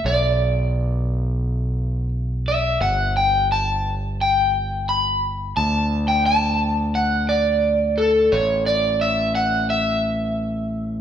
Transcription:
X:1
M:4/4
L:1/16
Q:1/4=87
K:Glyd
V:1 name="Overdriven electric guitar"
d12 z2 e2 | f2 g2 a4 g4 b4 | a3 g a4 f2 d4 A2 | c2 d2 e2 f2 e8 |]
V:2 name="Fingered electric bass" clef=bass
B,,,16 | G,,,16 | D,,16 | A,,,16 |]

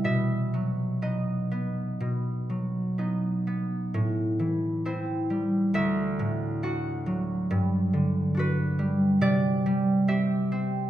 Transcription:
X:1
M:4/4
L:1/8
Q:1/4=68
K:Bphr
V:1 name="Harp"
[de]2 ^d6 | z2 c2 e2 f2- | f2 B2 d2 e2 |]
V:2 name="Harp"
B,, F, [B,^D] B, B,, F, [B,D] B, | A,, E, [CE] G, D,, A,, [DF] F, | G,, D, [DF] G, C, G, [CG] C |]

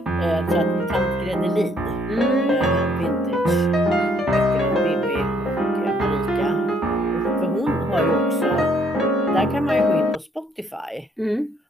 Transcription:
X:1
M:4/4
L:1/8
Q:"Swing" 1/4=142
K:Fm
V:1 name="Grand piano"
z2 c B c z3 | z2 d c d z2 =B | c e f =d e _d c B | A C z G A F z A- |
A2 z3 [DABcd]2 [CFAc] | [Ee]2 [DABd] [A,DFA] z [Ee]2 z |]
V:2 name="Grand piano" clef=bass
F,,2 [F,G,A,E] z C,,2 [F,G,A,E] z | B,,,2 [A,B,CD] z [F,,,F,,]2 [A,B,CD] z | [F,,F,]2 [G,A,EF] z [C,,C,]2 [G,A,EF] z | C,,2 [G,A,EF] z C,,2 [G,A,EF] z |
[B,,,B,,]2 [A,B,CD] z F,,,2 [A,B,CD] z | F,,,2 [A,B,CD] z F,,,2 [A,B,CD] z |]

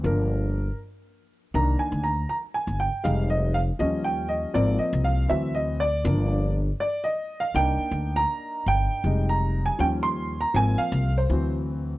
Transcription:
X:1
M:4/4
L:1/16
Q:"Swing 16ths" 1/4=80
K:Cm
V:1 name="Upright piano"
B4 z4 (3b2 a2 b2 (3b2 a2 g2 | (3f2 e2 f2 (3e2 g2 e2 (3d2 e2 f2 (3=e2 _e2 d2- | d3 z d e2 f g3 b3 g2- | g b2 a g c'2 b a f2 c2 z3 |]
V:2 name="Upright piano"
[F,B,D]2 z6 [E,B,D]2 z6 | [G,A,E]2 z2 [F,G,_D]4 [F,B,C]4 [=E,^F,C]2 z2 | [F,B,D]2 z6 [B,DE]8 | [G,A,E]4 [F,G,_D]2 z2 [F,B,C]2 z2 [=E,^F,C]4 |]
V:3 name="Upright bass" clef=bass
G,,,4 z4 C,, z D,,2 z2 G,,, z | F,,,4 E,,4 A,,, z C,,2 D,,4 | G,,,4 z4 C,, z D,,2 z2 G,,, z | F,,,4 E,,4 A,,, z C,,2 D,,4 |]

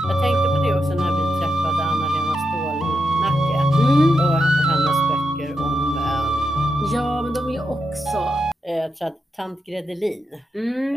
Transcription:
X:1
M:3/4
L:1/16
Q:1/4=64
K:Dlyd
V:1 name="Tin whistle"
d'3 z d'6 a2 | c'4 d'2 e' f' e' c'2 z | d'8 z2 g2 |]
V:2 name="Harp"
z12 | z12 | z8 d e f2 |]
V:3 name="Harp" clef=bass
F,,2 D,2 F,4 A,4 | E,,2 C,2 E,4 C4 | D,,2 A,,2 D,4 F,4 |]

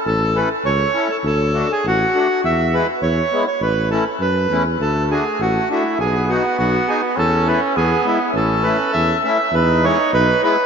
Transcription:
X:1
M:2/4
L:1/16
Q:1/4=101
K:A
V:1 name="Accordion"
A2 B2 c3 A | A3 G F4 | e2 B2 c3 c | B2 A2 B3 z |
A2 G2 F2 E2 | G2 F2 F2 G2 | A2 B2 G2 E2 | A2 B2 e2 e2 |
[K:E] B2 c2 B2 B2 |]
V:2 name="Accordion"
z2 [CEA]2 z2 [CEA]2 | z2 [A,DF]2 z2 [A,DF]2 | z2 [G,B,E]2 z2 [G,B,E]2 | z2 [A,CE]2 z2 [A,CE]2 |
z2 [A,DF]2 z2 [A,DF]2 | z2 [B,^DF]2 z2 [B,DF]2 | z2 [A,B,E]2 z2 [G,B,E]2 | z2 [A,CE]2 z2 [A,CE]2 |
[K:E] z2 [G,B,E]2 z2 [G,B,E]2 |]
V:3 name="Trumpet"
z8 | z8 | z8 | z8 |
A,8 | B,8 | C4 B,4 | C6 z2 |
[K:E] D8 |]
V:4 name="Tuba" clef=bass
A,,,4 C,,2 z2 | D,,4 A,,,2 z2 | E,,4 E,,2 z2 | A,,,4 F,,2 E,,2 |
D,,4 A,,,2 z2 | B,,,4 B,,,2 z2 | E,,4 E,,2 z2 | A,,,4 E,,2 z2 |
[K:E] E,,4 B,,,2 z2 |]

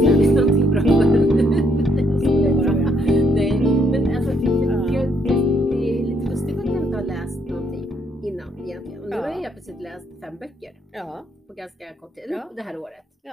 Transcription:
X:1
M:4/4
L:1/16
Q:"Swing 16ths" 1/4=109
K:Gm
V:1 name="FM electric piano"
[B,D=EG]6 [B,DEG]8- [B,DEG]2 | [B,CEG]6 [B,CEG]4 [B,CEA]6 | [B,CFA]6 [B,CFG]8- [B,CFG]2 | [B,CFA]6 [B,CFA]8 [B,CFA]2 |
[B,D=EG]6 [B,DEG]8- [B,DEG]2 | [B,CEG]6 [B,CEG]4 [B,CEA]6 |]
V:2 name="Fretless electric bass" clef=bass
G,,,2 z G,,,2 z G,,,2 z D,,4 G,,,2 z | F,,,2 z F,,,2 z F,,,2 z C,,4 F,,,2 z | G,,,2 z G,,,2 z G,,,2 z D,,4 G,,,2 z | G,,,2 z G,,,2 z G,,,2 z D,,4 G,,,2 z |
G,,,2 z G,,,2 z G,,,2 z D,,4 G,,,2 z | F,,,2 z F,,,2 z F,,,2 z C,,4 F,,,2 z |]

